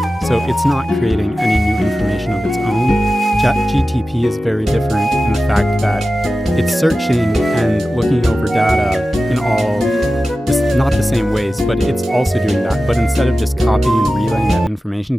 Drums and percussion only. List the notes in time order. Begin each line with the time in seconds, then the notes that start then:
4.67 kick, cross-stick, closed hi-hat
4.90 closed hi-hat
5.12 closed hi-hat
5.34 kick, cross-stick, closed hi-hat
5.56 kick, closed hi-hat
5.79 closed hi-hat
6.01 cross-stick, closed hi-hat
6.23 kick, closed hi-hat
6.46 kick, closed hi-hat
6.68 cross-stick, closed hi-hat
6.90 closed hi-hat
7.12 kick, closed hi-hat
7.35 kick, cross-stick, closed hi-hat
7.57 closed hi-hat
7.80 closed hi-hat
8.01 kick, closed hi-hat
8.24 kick, cross-stick, closed hi-hat
8.47 closed hi-hat
8.69 closed hi-hat
8.91 kick, cross-stick, closed hi-hat
9.13 kick, closed hi-hat
9.36 closed hi-hat
9.58 cross-stick, closed hi-hat
9.80 kick, closed hi-hat
10.02 kick, closed hi-hat
10.24 cross-stick, closed hi-hat
10.47 closed hi-hat
10.69 kick, closed hi-hat
10.91 kick, cross-stick, closed hi-hat
11.14 closed hi-hat
11.36 closed hi-hat
11.58 kick, closed hi-hat
11.80 kick, cross-stick, closed hi-hat
12.03 closed hi-hat
12.26 closed hi-hat
12.48 kick, cross-stick, closed hi-hat
12.70 kick, closed hi-hat
12.93 closed hi-hat
13.15 cross-stick, closed hi-hat
13.37 kick, closed hi-hat
13.60 kick, closed hi-hat
13.82 cross-stick, closed hi-hat
14.05 closed hi-hat
14.27 kick, closed hi-hat
14.49 kick, cross-stick, closed hi-hat